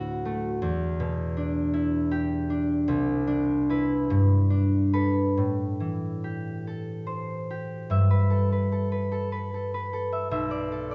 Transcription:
Already playing: D2 A2 A3 D4 E4 F#4
0.25 A3
0.62 E2
1.00 B2
1.37 D4
1.74 E4
2.11 G4
2.50 D4
2.88 C2
3.27 D4
3.70 E4 B4
4.10 G2
4.50 D4
4.93 A4 B4
5.37 A2
5.80 E3
6.24 G4
6.67 A4
7.07 C5
7.50 G4
7.90 G2 E5
8.11 B4
8.30 A4
8.52 B4
8.72 A4
8.92 B4
9.12 A4
9.32 B4
9.54 A4
9.74 B4
9.93 A4
10.13 E5
10.31 B1 E5
10.51 D5
10.72 A4
10.91 D5

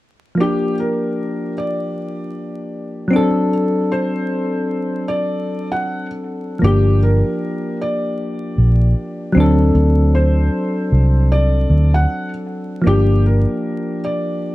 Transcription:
0.35 F3 A#3
0.40 D4 G4
0.80 A#4
1.58 D5
3.08 F#3 C4
3.13 D4 A4
3.92 C5
5.08 D5
5.72 F#5
6.59 G1 F3 A#3
6.64 D4 G4
7.03 A#4
7.81 D5
8.58 A#1
9.32 D2 F#3 C4
9.37 D4 A4
9.75 D2
10.15 C5
10.92 C2
11.32 D5
11.70 D2
11.94 F#5
12.82 F3 A#3
12.87 G1 D4 G4
13.26 A#4
14.05 D5

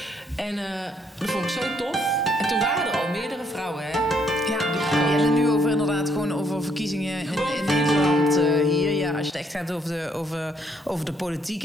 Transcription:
Already playing: C5 D5
1.21 D5
1.28 C5
1.43 D5
1.61 F5
1.94 G5
2.26 A5
2.44 G5
2.61 F5
2.77 D5
2.94 C5
3.25 A4
3.94 A4
4.11 C5
4.28 D5
4.60 F5
4.76 D6
4.80 A5 C6
4.86 F5 G5
4.91 D3 D5
7.37 C5
7.68 D3 D5
7.85 D5 A5
7.90 F5 G5
7.98 D5
8.02 A4 C5

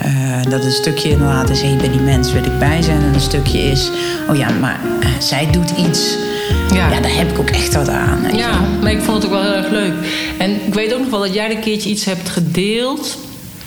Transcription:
0.46 G#4
1.09 D#2 F#3 A#3 C#4 F4 A4, kick, ride
1.14 A#4
1.45 G#4, kick
1.67 ride
1.79 C#2, snare, hi-hat pedal, ride
2.12 F#4, kick
2.33 kick, ride
2.46 C2, ride
2.67 kick
2.79 G3 A#3 D4 E4 G4
3.01 snare, ride
3.13 E1, snare, hi-hat pedal, ride
3.44 G#3 B3 D#4 G4, kick
3.49 F4 F#4
3.68 ride
3.81 F4, ride
4.17 D#4
4.36 ride
4.49 snare, hi-hat pedal, ride
4.81 G#3 A#3 D4 F4
5.03 kick, ride
5.13 C#4, ride
5.18 D4
5.49 kick
5.70 snare, ride
5.82 G#3 A#3 D4 F4 G#4, snare, hi-hat pedal, ride
6.38 ride
6.49 D#2 F#3 A#3 C#4 F4, kick, ride
6.53 A#4
6.84 G#4, kick
7.06 ride
7.18 C#2, snare, hi-hat pedal, ride
7.51 F4, kick
7.73 kick, ride
7.85 A#1, ride
8.06 kick
8.18 F#3 A#3 C#4 F4
8.22 F#4
8.40 F4, snare, ride
8.53 D2, snare, hi-hat pedal, ride
8.85 F#3 A#3 C#4 F4, kick
8.89 D#4
9.07 ride

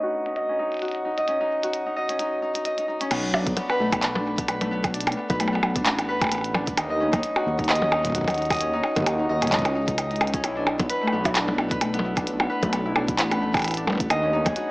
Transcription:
Already playing: A3 B3 C#4 D#4 B4 D#5
0.03 F#4
0.26 D#4, closed hi-hat
0.36 D#5, closed hi-hat
0.49 C#4
0.59 D#4
0.72 closed hi-hat
0.74 closed hi-hat
0.77 closed hi-hat
0.79 closed hi-hat
0.82 F#4, closed hi-hat
0.85 closed hi-hat
0.88 closed hi-hat
0.91 closed hi-hat
0.95 closed hi-hat
1.05 D#4
1.18 D#5, closed hi-hat
1.28 C#4, closed hi-hat
1.41 D#4
1.63 F#4, closed hi-hat
1.73 closed hi-hat
1.86 D#4
1.96 D#5
2.09 C#4, closed hi-hat
2.19 D#4, closed hi-hat
2.42 D#4
2.55 D#4, closed hi-hat
2.65 D#5, closed hi-hat
2.78 D#4, closed hi-hat
2.88 D#4
3.01 C#4, closed hi-hat
3.11 B1 B3, closed hi-hat, crash, percussion blips
3.34 D4, percussion blips
3.47 kick, closed hi-hat
3.57 B3, closed hi-hat, percussion blips
3.70 B4, percussion blips
3.80 B1 A3
3.92 kick, closed hi-hat, percussion blips
4.03 clap, closed hi-hat
4.15 D4, percussion blips
4.38 B3, kick, closed hi-hat
4.48 B4, closed hi-hat, percussion blips
4.61 A3, closed hi-hat, percussion blips
4.71 B3
4.84 kick, closed hi-hat, percussion blips
4.94 D4, closed hi-hat
5.01 closed hi-hat
5.07 closed hi-hat, percussion blips
5.12 closed hi-hat
5.17 B3
5.30 B1 B4, kick, closed hi-hat, percussion blips
5.40 A3, closed hi-hat, percussion blips
5.48 percussion blips
5.53 B3, percussion blips
5.63 B1, percussion blips
5.76 D4, kick, closed hi-hat
5.86 A1, clap, closed hi-hat
5.99 B3, closed hi-hat, percussion blips
6.09 B4
6.21 A3, kick, closed hi-hat, percussion blips
6.24 percussion blips
6.27 percussion blips
6.29 B3, closed hi-hat, percussion blips
6.32 percussion blips
6.35 percussion blips
6.38 percussion blips
6.41 closed hi-hat, percussion blips
6.54 D4, percussion blips
6.67 kick, closed hi-hat
6.77 D#2 D#4, closed hi-hat, percussion blips
6.90 D#5
7.00 C#4
7.13 D#4, kick, closed hi-hat, percussion blips
7.23 closed hi-hat
7.36 F#4, percussion blips
7.46 D#2
7.59 D#4, kick, closed hi-hat
7.64 closed hi-hat
7.69 D#5, clap, closed hi-hat, percussion blips
7.75 closed hi-hat
7.82 C#4, percussion blips
7.92 D#4, percussion blips
8.05 kick, closed hi-hat
8.07 kick
8.10 kick
8.12 F#4, kick
8.15 kick, closed hi-hat
8.18 kick
8.21 kick
8.24 kick, closed hi-hat, percussion blips
8.30 closed hi-hat
8.34 D#4, closed hi-hat
8.38 closed hi-hat
8.42 closed hi-hat
8.45 closed hi-hat
8.50 D#5, kick, closed hi-hat, percussion blips
8.53 closed hi-hat
8.55 closed hi-hat
8.57 closed hi-hat
8.59 C#4, closed hi-hat
8.61 closed hi-hat
8.73 D#4
8.83 percussion blips
8.96 D#2 F#4, kick, closed hi-hat, percussion blips
8.98 kick
9.00 kick
9.02 kick
9.04 kick, closed hi-hat, percussion blips
9.19 D#4
9.29 D#2 D#5
9.42 C#4, kick, closed hi-hat, percussion blips
9.45 kick
9.47 kick, closed hi-hat
9.50 C#2 D#4, kick
9.52 kick, clap, closed hi-hat
9.55 kick, closed hi-hat
9.59 kick
9.62 kick, closed hi-hat, percussion blips
9.75 D#4
9.88 D#4, kick, closed hi-hat
9.98 D#5, closed hi-hat, percussion blips
10.11 D#4, closed hi-hat
10.16 closed hi-hat
10.21 D#4, closed hi-hat, percussion blips
10.27 closed hi-hat
10.34 C#4, kick, closed hi-hat
10.44 B1 E4, closed hi-hat, percussion blips
10.57 D4
10.67 percussion blips
10.79 B3, kick, closed hi-hat, percussion blips
10.89 B4, closed hi-hat
11.02 A3
11.07 percussion blips
11.12 B1 B3
11.25 E4, kick, closed hi-hat, percussion blips
11.35 D4, clap, closed hi-hat
11.48 percussion blips
11.58 B3, percussion blips
11.71 B4, kick, closed hi-hat
11.81 A3, closed hi-hat, percussion blips
11.94 B3, closed hi-hat
11.99 percussion blips
12.04 E4
12.17 D4, kick, closed hi-hat, percussion blips
12.27 closed hi-hat
12.40 B3, percussion blips
12.50 B4
12.62 B1 A3, kick, closed hi-hat, percussion blips
12.73 B3, closed hi-hat, percussion blips
12.85 E4
12.96 B1 D4, percussion blips
13.08 kick, closed hi-hat
13.18 A1 B3, clap, closed hi-hat
13.31 B4, closed hi-hat, percussion blips
13.41 A3
13.54 B3, kick, closed hi-hat, percussion blips
13.57 closed hi-hat, percussion blips
13.59 closed hi-hat, percussion blips
13.62 E4, closed hi-hat, percussion blips
13.64 closed hi-hat, percussion blips
13.68 closed hi-hat, percussion blips
13.71 closed hi-hat, percussion blips
13.74 D4, closed hi-hat, percussion blips
13.77 closed hi-hat
13.87 percussion blips
13.90 percussion blips
13.92 percussion blips
13.95 percussion blips
13.98 B3, kick, closed hi-hat, percussion blips
14.10 D#2 D#5, closed hi-hat, percussion blips
14.23 C#4
14.33 D#4
14.46 G#4, kick, closed hi-hat, percussion blips
14.56 F#4, closed hi-hat

